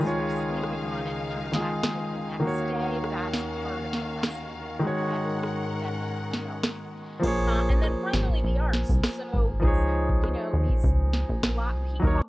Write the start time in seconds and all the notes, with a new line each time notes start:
Already playing: G#4
0.00 C#2 C#3 D#3 G#3 D#4 F5
0.05 F4 C#5
0.64 cross-stick
1.52 D#3 G#3 F4 G#4, snare
1.83 cross-stick, snare
2.40 D#2 D#3 A#3 C#4 F#4 F5
2.45 F#4 C#5
3.04 cross-stick
3.33 snare
3.93 snare
4.23 cross-stick, snare
4.80 D#3 G#3 F#5
4.84 G#2 C#4 F#4 A#4 C#5
5.44 cross-stick
6.33 snare
6.63 cross-stick, snare
7.20 A#1 F3 A#3, kick, crash
7.25 G#4 C#5
7.69 kick
7.84 cross-stick
8.13 G#1, snare
8.29 kick
8.44 A#1
8.73 snare
8.89 C2, kick
9.04 cross-stick, snare
9.34 G#1, kick
9.60 C#2 F3 D#4, kick
9.65 G#4 C#5
10.09 kick
10.23 cross-stick
10.53 D#2
10.69 kick
10.84 C#2, kick
11.14 snare
11.29 A#1, kick
11.43 cross-stick, snare
11.74 C2
12.00 D#2 F#3 D#4, kick
12.05 A#4 C#5